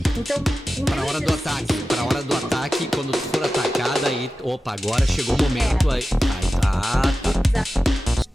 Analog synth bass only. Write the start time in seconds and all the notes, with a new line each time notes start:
0.15 F1
0.36 F1
0.67 F1
0.77 F1
0.98 F1
1.18 F1
1.49 A#1
1.59 A#1
1.80 F1
2.00 F1
2.31 A#1
2.41 A#1
2.62 D#1
2.82 D#1
3.13 F1
3.24 F1
3.44 F1
3.65 F1
3.95 F1
4.06 F1
5.08 F1
5.29 F1
5.60 A#1
5.70 A#1
5.91 D#1
6.11 D#1
6.42 F1
6.52 F1
6.73 F1
6.93 F1
7.24 F1
7.35 F1
7.55 F1
7.76 F1
8.06 A#1
8.17 A#1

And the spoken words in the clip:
Então, o para hora do ataque, para hora do ataque, quando tu for atacada aí, opa, agora chegou o momento, é. aí, aí tá, tá. Exatamente.